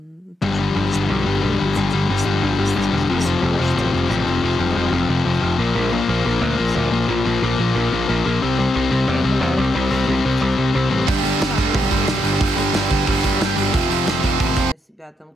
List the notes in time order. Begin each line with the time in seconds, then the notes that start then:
0.42 G1 G2 D3 G3
0.59 G2 D3 G3
0.76 G1 G2 D3 G3
0.93 G1 G2 D3 G3
1.09 B1 G2 D3 G3
1.25 G1 G2 D3 G3
1.42 B1 G2 D3 G3
1.59 G1 G2 D3 G3
1.76 G1 G2 D3 G3
1.93 G1 G2 D3 G3
2.09 G1 G2 D3 G3
2.25 G1 G2 D3 G3
2.42 G1 G2 D3 G3
2.58 G1 G2 D3 G3
2.75 G1 G2 D3 G3
2.91 E1 G2 D3 G3
3.09 F1 F2 C3 F3
3.25 F2 C3 F3
3.42 F1 F2 C3 F3
3.59 F1 F2 C3 F3
3.75 A1 F2 C3 F3
3.93 F1 F2 C3 F3
4.09 A1 F2 C3 F3
4.26 F1 F2 C3 F3
4.43 F1 F2 C3 F3
4.59 F1 F2 C3 F3
4.75 F1 F2 C3 F3
4.91 F1 F2 C3 F3
5.08 F1 F2 C3 F3
5.25 F1 F2 C3 F3
5.41 F1 F2 C3 F3
5.58 A#1 A#2 F3 A#3
5.75 A#1 A#2 F3 A#3
5.92 A#2 F3 A#3
6.08 A#1 A#2 F3 A#3
6.25 A#1 A#2 F3 A#3
6.41 D2 A#2 F3 A#3
6.58 A#1 A#2 F3 A#3
6.75 D2 A#2 F3 A#3
6.92 A#1 A#2 F3 A#3
7.08 A#1 A#2 F3 A#3
7.25 A#1 A#2 F3 A#3
7.42 A#1 A#2 F3 A#3
7.58 A#1 A#2 F3 A#3
7.75 A#1 A#2 F3 A#3
7.92 A#1 A#2 F3 A#3
8.08 A#1 A#2 F3 A#3
8.25 A#1 A#2 F3 A#3
8.41 C2 C3 G3 C4
8.59 C3 G3 C4
8.75 C2 C3 G3 C4
8.91 C2 C3 G3 C4
9.08 E2 C3 G3 C4
9.25 C2 C3 G3 C4
9.41 E2 C3 G3 C4
9.58 C2 C3 G3 C4
9.75 C2 C3 G3 C4
9.91 C2 C3 G3 C4
10.08 C2 C3 G3 C4
10.25 C2 C3 G3 C4
10.41 C2 C3 G3 C4
10.57 C2 C3 G3 C4
10.74 C2 C3 G3 C4
10.90 A1 C3 G3 C4
11.07 G1 G2 D3 G3, kick, open hi-hat
11.23 G2 D3 G3, open hi-hat
11.40 G1 G2 D3 G3, snare, open hi-hat
11.58 G1 G2 D3 G3, kick, open hi-hat
11.74 B1 G2 D3 G3, kick, open hi-hat
11.91 G1 G2 D3 G3, kick, open hi-hat
12.07 B1 G2 D3 G3, snare, open hi-hat
12.24 G1 G2 D3 G3, open hi-hat
12.40 G1 G2 D3 G3, kick, open hi-hat
12.57 G1 G2 D3 G3, open hi-hat
12.73 G1 G2 D3 G3, snare, open hi-hat
12.90 G1 G2 D3 G3, kick, open hi-hat
13.07 G1 G2 D3 G3, kick, open hi-hat
13.24 G1 G2 D3 G3, kick, open hi-hat
13.40 G1 G2 D3 G3, snare, open hi-hat
13.56 G1 G2 D3 G3, open hi-hat
13.73 F1 F2 C3 F3, kick, open hi-hat
13.89 F2 C3 F3, open hi-hat
14.05 F1 F2 C3 F3, snare, open hi-hat
14.22 F1 F2 C3 F3, kick, open hi-hat
14.39 A1 F2 C3 F3, kick, open hi-hat
14.56 F1 F2 C3 F3, kick, open hi-hat